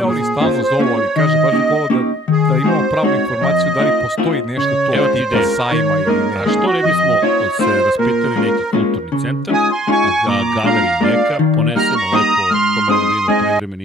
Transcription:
<<
  \new Staff \with { instrumentName = "Accordion" } { \time 3/4 \key bes \minor \tempo 4 = 159 aes'4 c''8 c''8 des''4 | ees''2 r4 | aes'4 c''4 des''4 | ees''2 r4 |
des''4 c''4 bes'4 | des''4 bes'4 aes'8 ges'8 | ees''4 des''4 c''4 | bes'2 r4 |
\key des \major r4 <aes'' ees'''>8 <aes'' c'''>8 <aes'' des'''>4 | <bes'' d'''>4 <f'' bes''>4 <d'' f''>4 | r4 <bes'' f'''>8 <bes'' des'''>8 <bes'' ees'''>4 | <c''' f'''>4 <c''' ees'''>4 <ees'' aes''>4 | }
  \new Staff \with { instrumentName = "Hollow-body jazz guitar" } { \time 3/4 \key bes \minor bes,4 <bes des' f' aes'>8 r8 <bes des' f' aes'>8 r8 | ees4 <bes des' ees' g'>8 r8 <bes des' ees' g'>8 r8 | ees4 <aes c' ees' ges'>8 r8 <aes c' ees' ges'>8 r8 | f,4 <a c' ees' f'>8 r8 <a c' ees' f'>8 r8 |
des4 <aes c' des' f'>8 r8 <aes c' des' f'>8 r8 | ees4 <aes bes des' ees'>8 r8 <aes bes des' ees'>8 r8 | f,4 <a c' ees' f'>8 r8 <a c' ees' f'>8 r8 | bes,4 <aes bes des' f'>8 r8 <aes bes des' f'>8 r8 |
\key des \major des4 <aes des' ees' f'>8 r8 <aes des' ees' f'>8 r8 | bes,4 <aes bes d' f'>8 r8 <aes bes d' f'>8 r8 | ees4 <g bes ees' g'>8 r8 <g bes ees' g'>8 r8 | aes,4 <aes c' ees' aes'>8 r8 <aes c' ees' aes'>8 r8 | }
>>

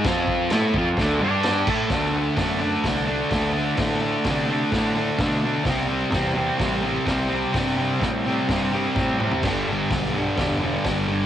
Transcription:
<<
  \new Staff \with { instrumentName = "Distorted electric guitar" } { \clef bass \time 4/4 \key c \lydian \tempo 4 = 128 <f c' f'>4 <a e' a'>8 <f c' f'>8 <d a d'>8 <g d' g'>4 <a e' a'>8 | <d a d'>8 <a d'>8 <d a d'>8 <d a d'>8 <d a d'>8 <d a d'>8 <d a d'>8 <a d'>8 | <d a d'>8 <a d'>8 <d a d'>8 <d a d'>8 <d a d'>8 <d a d'>8 <d a d'>8 <a d'>8 | <c g c'>8 <g c'>8 <c g c'>8 <c g c'>8 <c g c'>8 <c g c'>8 <c g c'>8 <g c'>8 |
<c g c'>8 <g c'>8 <c g c'>8 <c g c'>8 <c g c'>8 <c g c'>8 <c g c'>8 <g c'>8 | <g, d g>8 <d g>8 <g, d g>8 <g, d g>8 <g, d g>8 <g, d g>8 <g, d g>8 <d g>8 | }
  \new Staff \with { instrumentName = "Fingered electric bass" } { \clef bass \time 4/4 \key c \lydian f,4 a,8 f,8 d,8 g,4 a,8 | d,4 fis,4 c,4 d,4 | a,4 c4 a,4 b,4 | c,4 e,4 a,,4 c,4 |
g,4 a,4 g,4 a,4 | g,,4 b,,4 e,,4 g,,4 | }
  \new DrumStaff \with { instrumentName = "Drums" } \drummode { \time 4/4 <cymc bd sn>8 bd8 <cymc sn>8 bd8 <cymc bd sn>4 <cymc sn>8 <cymc bd>8 | <hho bd sn>4 <hho bd sn>4 <hho bd sn>4 <hho bd sn>4 | <hho bd sn>4 <hho bd sn>4 <hho bd sn>4 <hho bd sn>4 | <hho bd sn>4 <hho bd sn>4 <hho bd sn>4 <hho bd sn>4 |
<hho bd sn>4 <hho bd sn>4 <hho bd sn>4 <bd sn>8 toml16 tomfh16 | <cymc hho bd sn>4 <hho bd sn>4 <hho bd sn>4 <hho bd sn>4 | }
>>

